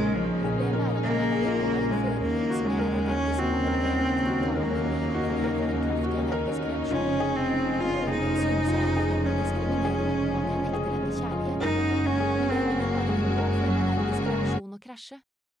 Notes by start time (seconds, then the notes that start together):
Already playing: A#1 C#3 G#3 A#3 D#4 G#4 A#4
0.00 C#4
0.15 F3 C#4
0.44 G#4
0.59 C#4
0.73 A#4
0.88 C#4
1.03 A#3 C#4
1.32 G#4
1.47 F4
1.62 C#4
1.76 A#4
1.91 G#3 C#4
2.06 A#4
2.21 D#2 C#3 F#3 A#3 C#4 D#4
2.50 F#4
2.65 G#3 C#4
2.79 A#4
2.94 C#4
3.08 C#4
3.38 C4 F#4
3.53 C#4
3.67 A#4
3.82 C#4
3.97 C#4
4.26 F#4
4.41 C#4
4.55 A#3 A#4
4.70 C#4
4.85 C#4
5.14 F#4
5.29 C#4
5.44 A#4
5.59 C#4
5.73 C#4
6.03 F#4
6.17 C#4
6.32 A#4
6.47 C#4
6.61 C#4
6.91 F1 F3 G#3 C#4 F4
7.06 C#4
7.20 G#4
7.35 C4 C#4
7.49 C#4
7.79 F4
7.93 C#4
8.08 D#4 G#4
8.23 C#4
8.37 C#4
8.67 F4
8.81 C#4
8.96 G#4
9.11 C#4
9.26 C#4
9.55 F4
9.70 C#4
9.85 G#4
10.00 C#4
10.14 C#4
10.44 F4
10.58 C#4
10.73 G#4
10.88 C#4
11.02 C#4
11.32 F4
11.47 C#4
11.61 F#1 C#3 A#3 D#4 F#4 A#4
11.76 C#4
11.91 C#4
12.06 C#4
12.20 G#4
12.35 C#4
12.50 C4 A#4
12.65 C#4
12.79 A#3 C#4
13.09 G#3 G#4
13.23 C#4
13.38 A#4
13.53 C#4
13.67 F#3 C#4
13.97 G#3 G#4
14.12 C#4
14.26 A#4
14.41 C#4
14.56 C#4